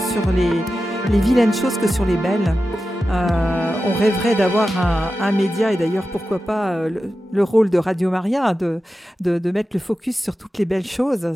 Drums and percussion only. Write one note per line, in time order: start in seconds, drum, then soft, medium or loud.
0.10 high conga medium
0.10 cabasa soft
0.24 kick loud
0.39 closed hi-hat soft
0.39 cabasa medium
0.51 cross-stick medium
0.51 closed hi-hat soft
0.51 cabasa medium
0.67 high conga medium
0.94 closed hi-hat soft
0.94 cabasa medium
1.07 kick loud
1.07 closed hi-hat soft
1.23 low conga medium
1.35 closed hi-hat soft
1.42 closed hi-hat soft
1.49 closed hi-hat soft
1.62 closed hi-hat soft
1.90 kick loud
1.90 high conga soft
1.90 low conga medium
2.05 closed hi-hat soft
2.18 closed hi-hat soft
2.46 kick loud
2.74 cross-stick medium
2.74 closed hi-hat soft
3.01 kick medium
3.16 closed hi-hat soft
3.29 kick loud
4.68 snare medium
4.83 kick medium